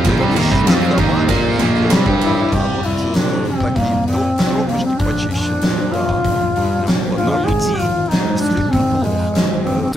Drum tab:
CC |----------------|x---------------|----------------|----------------|
RD |x-x-x-x-x-x-x-x-|----------------|----------------|----------------|
HH |----------------|--o-o-o-o-o-o-o-|o-o-o-o-o-o-o-o-|o-o-o-o-o-o-o-o-|
SD |----o-------o---|----o-------o---|----o-------o---|----o-------o---|
BD |o--o--o-o----o--|o------oo-------|o------oo-------|o------oo-------|